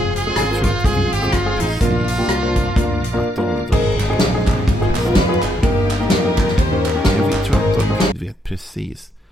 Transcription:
Already playing: F1 G#3 C4 F4 G#4 C5 F5 C6
0.16 C4 F4 G#4, cross-stick, closed hi-hat
0.26 G#3 C4 F4 G#4
0.36 G#1, cross-stick, closed hi-hat
0.50 G#3 C4 F4 A#4
0.63 F4, kick, closed hi-hat
0.74 cross-stick
0.84 C2 G#3 C4 F4 G#4, kick, closed hi-hat
1.12 G#1 G4, closed hi-hat
1.22 G#3 C4 F4 G#4
1.32 G1 F4, kick, cross-stick, closed hi-hat
1.46 G#3 C4 F4 G#4
1.59 A1 D#4, closed hi-hat
1.80 A#1 A#2 A#3 D4 F4 A#4 D5, kick, closed hi-hat
2.08 cross-stick, closed hi-hat
2.18 A#3 D4 F4 G4
2.28 C2, cross-stick, closed hi-hat
2.42 A#3 D4 F4 C5
2.56 kick, closed hi-hat
2.76 D2 A#3 D4 F4 A#4, kick, closed hi-hat
3.03 A#1, closed hi-hat
3.13 A#3 D4 F4 A#4
3.37 A#3 D4 F4 A#4
3.72 G#1 G#2 G#3 C4 D#4 G#4 A#4, kick, crash
3.99 C4 D#4 G#4, snare, clap, ride
4.09 G#3 C4 D#4 G#4
4.19 A#1, snare, ride
4.34 G#3 C4 D#4 G#4
4.46 G4, kick, clap, ride
4.67 G#1 G#2 B3 F4 G#4, kick, ride
4.81 B3 D#4 F4 G#4
4.94 A#1 A#4, clap, ride
5.05 B3 D#4 F4 A#4
5.13 F2 B4, kick, snare, ride
5.28 B3 D#4 F4 G#4
5.40 F#1 G#4, clap, ride
5.61 G1 G2 A#3 D#4 G4 A#4, kick, ride
5.90 clap, ride
6.00 A#3 D#4 G4 A#4
6.09 F2 D#4 G4 A#4, snare, ride
6.24 A#3 D#4 G4 A#4
6.37 kick, clap, ride
6.48 snare
6.57 D#2 D#3 G4 C5, kick, ride
6.71 C#4 D#4 G4 A#4
6.85 C#4 G4 A#4, clap, ride
6.95 C#4 D#4 G4 A#4
7.05 G2, kick, snare, ride
7.19 C#4 D#4 G4 A#4
7.31 G1, clap, ride
7.53 G#1 G#2 C4 D#4 G#4 A#4 C5, kick, ride
7.80 C4 D#4 G#4, clap, ride
7.90 C4 D#4 G#4 C5
8.00 G1, snare, ride

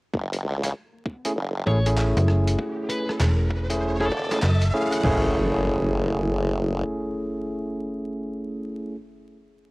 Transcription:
0.14 F#1, kick, riser
0.33 closed hi-hat
0.44 C#2
0.63 cross-stick, closed hi-hat
1.06 kick
1.25 A3 C#4 E4 G#4, closed hi-hat
1.36 F#1
1.67 A1 A3 C#4 E4 G#4 C#5, kick
1.86 A3 C#4 E4 G#4, closed hi-hat
1.97 clap
2.17 F#1, closed hi-hat
2.28 cross-stick
2.47 closed hi-hat
2.59 kick
2.89 B4, closed hi-hat
3.09 cross-stick
3.20 E1, clap, closed hi-hat
3.50 kick
3.70 A3 C#4 E4 G#4, kick, closed hi-hat
4.00 A3 C#4 E4 G#4 A4, cross-stick
4.12 E1, kick
4.31 A3 C#4 E4 G#4, cross-stick, closed hi-hat
4.42 F#1, clap
4.62 closed hi-hat
4.74 A3 C#4 E4 G#4
4.92 closed hi-hat
5.03 F#1 A3 C#4 E4 G#4, snare, floor tom, crash, impact

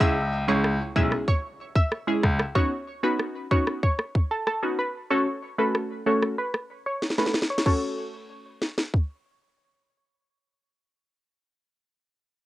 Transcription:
Already playing: downlifter
0.00 C#2 G#3 C#4 E4 G#4 E5, kick
0.48 C#2 G#3 C#4 E4 G#4 C#5
0.64 cross-stick
0.96 B1 G#3 C#4 E4 G#4 E5, kick
1.12 cross-stick
1.28 C#5, kick
1.76 E5, kick
1.92 cross-stick
2.07 G#3 C#4 E4 G#4
2.23 C#2, kick, cross-stick
2.39 cross-stick
2.55 B3 C#4 D#4 F#4 C#5, kick
3.03 B3 C#4 D#4 F#4 B4
3.19 cross-stick
3.51 B3 C#4 D#4 F#4 C#5, kick
3.67 cross-stick
3.83 C#5, kick
3.99 cross-stick
4.15 kick
4.31 A4
4.47 A4, cross-stick
4.62 B3 C#4 D#4 F#4
4.79 B4
5.10 A3 C#4 F#4 A4 C#5
5.58 A3 C#4 F#4 A4 B4
5.75 cross-stick
6.06 A3 C#4 F#4 A4 C#5
6.22 cross-stick
6.38 B4
6.54 cross-stick
6.86 C#5
7.02 snare
7.10 snare
7.18 A3 C#4 F#4 A4 B4, snare
7.26 snare
7.34 snare
7.42 snare
7.50 C#5
7.58 snare
7.66 A3 C#4 F#4 A4 C#5, kick, crash
8.62 snare
8.78 snare
8.94 kick

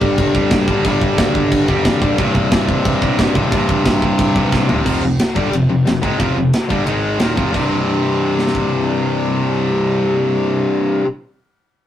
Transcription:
Already playing: G2 D3 G3
0.01 G1, kick
0.18 G1, kick, china
0.35 F2 G2 D3 G3, kick
0.50 G1 G2 D3 G3, kick, snare, china
0.67 G1 D3 G3, kick
0.72 G2
0.83 G1 G2 D3 G3, kick, china
1.01 kick
1.18 D2, kick, snare, china
1.35 G1, kick
1.52 G1, kick, china
1.68 F2 G2 D3 G3, kick
1.84 F2 G2 D3 G3, kick, snare, china
2.01 D1 D3 G3, kick
2.06 G2
2.17 C1 C2 G2 C3, kick, china
2.35 C1, kick
2.51 G1, kick, snare, china
2.69 C1, kick
2.85 C1, kick, china
3.02 B1 C2 G2 C3, kick
3.18 C1 C2 G2 C3, kick, snare, china
3.35 C1 C2 G2 C3, kick
3.50 C1 C2 G2 C3, kick, china
3.69 kick
3.86 G1, kick, snare, china
4.02 C1, kick
4.19 C1, kick, china
4.34 B1 C2 G2 C3, kick
4.51 B1 C2 G2 C3, kick, snare
4.68 D#1 G2 C3, floor tom
4.72 C2
4.85 F1 F2 C3 F3, kick, crash
5.02 F1 F2 C3
5.19 snare, ride bell
5.35 G1 G2 D3 G3, kick
5.52 F1 F2 C3, ride bell
5.69 F1 F2 C3
5.87 F1 F2 C3, snare, ride bell
6.02 G#1 G#2 D#3 G#3, kick
6.19 F1 F2 C3 F3, kick, ride bell
6.36 F1 F2 C3
6.53 snare, ride bell
6.70 G1 G2 D3 G3, kick
6.86 G#1 G#2 D#3 G#3, ride bell
7.20 D#1 D#2 A#2 D#3, snare, ride bell
7.37 F1 F2 C3 F3, kick
7.52 C1 C2 G2 C3, kick, crash
8.39 snare
8.47 snare
8.55 kick

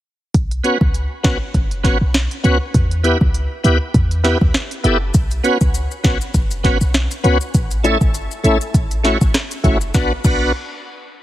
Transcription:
0.34 B1, kick, closed hi-hat
0.51 closed hi-hat
0.63 B3 C#4 F#4 B4, closed hi-hat
0.81 C#2, kick
0.94 closed hi-hat
1.23 B1 B3 C#4 F#4 B4, kick, snare, closed hi-hat
1.54 F#1, kick, closed hi-hat
1.71 closed hi-hat
1.84 B3 C#4 F#4 B4, kick, snare, closed hi-hat
2.01 B1
2.14 snare, closed hi-hat
2.31 closed hi-hat
2.43 C#2 B3 C#4 F#4 B4, closed hi-hat
2.74 E2, kick, closed hi-hat
2.91 closed hi-hat
3.04 B3 E4 G4 B4, closed hi-hat
3.21 C#2, kick
3.34 closed hi-hat
3.64 D2 B3 E4 G4 B4, closed hi-hat
3.94 E2, kick, closed hi-hat
4.11 closed hi-hat
4.24 B3 E4 G4 B4, snare, closed hi-hat
4.41 D2, kick
4.54 snare, closed hi-hat
4.71 closed hi-hat
4.83 F#1 B3 E4 G4 A4, closed hi-hat
5.14 B1, kick, closed hi-hat, maracas
5.31 closed hi-hat, maracas
5.43 B3 C#4 F#4 B4, closed hi-hat, maracas
5.61 C#2, kick, maracas
5.74 closed hi-hat, maracas
5.91 maracas
6.03 B1 B3 C#4 F#4 B4, kick, snare, closed hi-hat, maracas
6.21 maracas
6.34 F#1, kick, closed hi-hat, maracas
6.51 closed hi-hat, maracas
6.63 B3 C#4 F#4 B4, kick, snare, closed hi-hat
6.81 B1, maracas
6.94 snare, closed hi-hat, maracas
7.11 closed hi-hat, maracas
7.24 C#2 B3 C#4 F#4 B4, closed hi-hat
7.41 maracas
7.54 A1, kick, closed hi-hat, maracas
7.71 closed hi-hat, maracas
7.84 A3 C#4 E4 A4, closed hi-hat, high timbale, maracas
8.01 G1, kick, maracas
8.14 closed hi-hat, maracas
8.31 maracas
8.44 A1 A3 C#4 E4 A4, closed hi-hat, maracas
8.61 maracas
8.74 A1, kick, closed hi-hat, maracas
8.91 closed hi-hat, maracas
9.03 A3 C#4 E4 F#4, snare, closed hi-hat
9.21 G1, kick, maracas
9.34 cross-stick, snare, closed hi-hat, maracas
9.51 closed hi-hat, maracas
9.64 F#1 A3 C#4 E4 F#4, kick, closed hi-hat
9.81 maracas
9.94 B1 B3 D4 F#4 B4, kick, snare, maracas
10.24 B1 B3 D4 F#4 B4, kick, crash, maracas

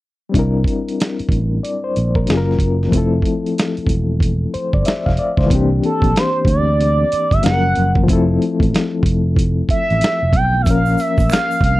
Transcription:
0.29 G3 C4
0.34 C2 D4 E4, kick, closed hi-hat
0.39 A#4
0.64 kick, closed hi-hat
0.89 closed hi-hat
1.00 snare, closed hi-hat
1.19 muted fingered electric bass stroke, closed hi-hat
1.29 A1, kick, closed hi-hat
1.63 D5, closed hi-hat
1.84 C5
1.96 A#1, closed hi-hat
2.15 A#4, kick
2.26 F#1 F#3 A#3 C#4 F4, closed hi-hat
2.30 G#4, snare
2.37 A#4
2.51 snare
2.59 F#1, kick, closed hi-hat
2.83 snare
2.88 F3 A3
2.92 F1 C4 E4, kick, closed hi-hat
2.98 A4
3.22 kick, closed hi-hat
3.46 closed hi-hat
3.58 snare, closed hi-hat
3.77 muted fingered electric bass stroke, closed hi-hat
3.87 E1, kick, closed hi-hat
4.20 kick, closed hi-hat
4.54 C5, muted fingered electric bass stroke, closed hi-hat
4.73 G1 D5, kick
4.85 E5, muted fingered electric bass stroke, snare, closed hi-hat
5.06 F1 F5, kick, snare
5.17 D5, closed hi-hat
5.37 C#2 C5, kick, snare
5.46 E3 A#3
5.50 C2 C4 D4, kick, closed hi-hat
5.55 G4
5.84 A4, closed hi-hat
6.02 A#1, kick, closed hi-hat
6.16 C5, snare, closed hi-hat
6.45 D2, kick, closed hi-hat
6.49 D5
6.81 closed hi-hat
7.12 muted fingered electric bass stroke, closed hi-hat
7.31 G1 E5, kick, closed hi-hat
7.42 F#1 F3 F#3 A#3 C#4 F#5, closed hi-hat
7.46 G#4, snare
7.53 A#4
7.75 F#1, closed hi-hat
7.95 kick
8.04 F3 A3
8.08 F1 C4 E4, kick, closed hi-hat
8.13 A4
8.42 closed hi-hat
8.60 A1, kick, closed hi-hat
8.74 snare, closed hi-hat
9.03 F1, kick, closed hi-hat
9.36 kick, closed hi-hat
9.69 E5, muted fingered electric bass stroke, kick, closed hi-hat
9.90 A1, closed hi-hat
10.01 snare, closed hi-hat
10.23 F1
10.33 B1 G5, kick, closed hi-hat
10.62 F3 A#3 E5
10.66 A#1 C#4 F5, kick, closed hi-hat, shaker
10.71 A#4
10.85 shaker
10.98 E5, closed hi-hat, shaker
11.18 A1, kick, closed hi-hat, shaker
11.30 F5, finger snap, snare, closed hi-hat, shaker
11.51 shaker
11.61 C2, kick, closed hi-hat
11.65 F5

